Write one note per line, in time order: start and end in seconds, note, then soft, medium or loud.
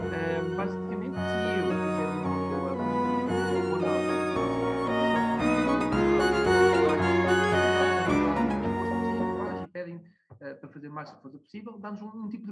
0.01 0.29 F#2 medium
0.01 0.88 F#4 medium
0.01 0.90 A#4 medium
0.01 0.57 F#6 medium
0.30 0.55 F#4 soft
0.30 0.56 A#4 soft
0.59 0.85 F#3 soft
0.59 0.85 F#4 soft
0.59 0.85 A#4 soft
0.88 1.13 F#4 soft
0.88 1.14 A#4 soft
1.14 1.42 F#2 medium
1.14 1.71 F#4 medium
1.14 1.72 D#5 medium
1.14 1.71 F#6 medium
1.45 1.69 F#4 soft
1.45 1.69 A#4 medium
1.70 1.94 F#3 medium
1.70 2.23 D#4 medium
1.70 1.95 F#4 medium
1.70 1.95 A#4 medium
1.70 1.99 C#5 medium
1.70 2.27 D#6 loud
1.98 2.22 F#4 medium
1.98 2.22 A#4 medium
1.98 2.26 B4 medium
2.24 2.50 F#2 medium
2.24 2.76 C#4 medium
2.24 2.50 A#4 medium
2.24 2.76 C#6 medium
2.51 2.75 F4 soft
2.51 2.59 G#4 medium
2.51 2.75 B4 medium
2.76 3.01 G#3 medium
2.76 3.30 B3 medium
2.76 3.02 F4 medium
2.76 3.29 B4 medium
2.76 3.02 B4 medium
2.76 3.28 B5 loud
3.04 3.27 F4 medium
3.04 3.27 B4 medium
3.29 3.55 F#2 medium
3.29 3.55 F#4 loud
3.29 3.81 A#4 medium
3.29 3.57 F#6 loud
3.55 3.63 F4 medium
3.55 3.79 F#4 medium
3.55 3.80 A#4 medium
3.55 3.82 F6 medium
3.81 4.07 C#4 medium
3.81 4.34 D#4 loud
3.81 4.06 F#4 medium
3.81 4.07 A#4 medium
3.81 4.10 D#5 medium
3.81 4.37 D#6 loud
4.09 4.33 F#4 medium
4.09 4.33 A#4 medium
4.09 4.37 C#5 medium
4.35 4.61 A#1 medium
4.35 4.89 C#4 medium
4.35 4.87 A#4 medium
4.35 4.88 C#6 loud
4.62 4.85 F#4 medium
4.62 4.86 A#4 medium
4.87 5.42 A#3 loud
4.87 5.12 C#4 medium
4.87 5.12 F#4 medium
4.87 5.13 A#4 medium
4.87 5.17 D#5 loud
4.87 5.39 A#5 loud
5.14 5.38 F#4 medium
5.14 5.38 A#4 medium
5.14 5.40 C#5 medium
5.40 5.66 B1 medium
5.40 5.65 D#4 loud
5.40 5.92 B4 loud
5.40 5.66 D#6 loud
5.65 5.71 C#4 loud
5.65 5.90 D#4 medium
5.65 5.90 G#4 medium
5.65 5.73 C#6 loud
5.80 5.86 D#4 loud
5.80 5.86 D#6 loud
5.92 6.18 C#2 loud
5.92 6.22 F4 loud
5.92 6.48 G#4 loud
5.92 6.00 F6 loud
6.19 6.43 C#4 medium
6.19 6.32 F#4 loud
6.19 6.43 G#4 medium
6.19 6.32 F#6 loud
6.33 6.38 F4 loud
6.33 6.46 F6 loud
6.45 6.72 F#2 medium
6.45 6.74 F#4 loud
6.45 6.99 A#4 loud
6.45 6.73 F#6 loud
6.73 6.97 C#4 medium
6.73 6.87 F4 loud
6.73 6.97 F#4 medium
6.73 6.79 F6 loud
6.85 6.99 D#4 loud
6.85 6.94 D#6 loud
6.99 7.25 F#2 loud
6.99 7.26 F4 loud
6.99 7.55 C#5 loud
6.99 7.10 F6 loud
7.24 7.49 C#4 medium
7.24 7.32 F#4 loud
7.24 7.50 G#4 medium
7.24 7.45 F#6 loud
7.40 7.56 G#4 loud
7.40 7.54 G#6 loud
7.52 7.79 F#2 medium
7.52 8.09 F#4 loud
7.52 7.82 D#5 loud
7.52 8.07 F#6 loud
7.80 8.05 C#4 medium
7.80 8.05 F#4 medium
7.80 8.07 C#5 loud
8.07 8.35 C#2 medium
8.07 8.36 D4 loud
8.07 8.62 B4 medium
8.07 8.17 D6 loud
8.36 8.49 A#3 medium
8.36 8.61 C#4 medium
8.36 8.61 F4 medium
8.36 8.42 A#5 loud
8.49 8.66 G#3 medium
8.49 8.56 G#5 medium
8.63 8.91 F#2 medium
8.63 9.47 A#3 medium
8.63 9.45 A#4 medium
8.63 9.45 A#5 loud
8.91 9.16 C#4 medium
8.91 9.16 F#4 medium
9.20 9.44 A#3 medium
9.20 9.44 C#4 medium
9.20 9.45 F#4 medium
9.47 9.66 C#4 medium
9.47 9.66 F#4 medium